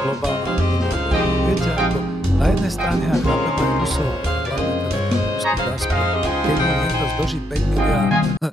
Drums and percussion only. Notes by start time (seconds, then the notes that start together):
0.12 snare
0.24 kick, hi-hat pedal, ride
0.45 ride
0.57 kick, ride
0.69 snare
0.80 snare
0.91 kick, hi-hat pedal, ride
1.11 kick, crash
1.57 kick, hi-hat pedal, ride
1.78 ride
1.90 kick, ride
2.24 kick, hi-hat pedal, ride
2.44 kick, ride
2.57 kick, ride
2.91 snare, hi-hat pedal
3.02 mid tom
3.13 snare
3.24 kick, crash
3.57 kick, hi-hat pedal, ride
3.91 kick, ride
4.24 kick, hi-hat pedal, ride
4.45 ride
4.57 kick, ride
4.90 kick, hi-hat pedal, ride
5.11 snare, ride
5.57 kick, hi-hat pedal, ride
5.78 ride
5.90 kick, ride
6.23 kick, hi-hat pedal, ride
6.44 ride
6.56 kick, ride
6.89 kick, hi-hat pedal, ride
7.10 ride
7.22 kick, ride
7.56 kick, hi-hat pedal, ride
7.76 ride
7.89 high tom
8.00 high tom
8.11 mid tom
8.22 snare, hi-hat pedal